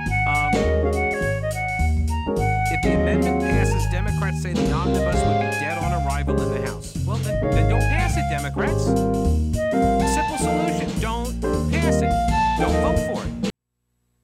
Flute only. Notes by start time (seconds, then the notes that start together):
0.10 F#5
0.56 D#5
0.84 F5
0.94 F#5
1.13 C#5
1.42 D#5
1.54 F#5
2.10 A#5
2.39 F#5
2.85 D#5
3.14 F5
3.24 F#5
3.41 G#5
3.71 A#5
3.82 G#5
4.97 D#5
5.13 F5
5.41 G#5
5.71 G5
5.83 F5
7.26 D#5
7.43 F5
7.72 G#5
7.97 F#5
8.03 G5
8.12 F5
9.55 D#5
9.73 F5
10.01 A5
10.32 G5
10.43 F5
11.84 D#5
12.02 F5
12.30 A5
12.59 G5
12.71 D#5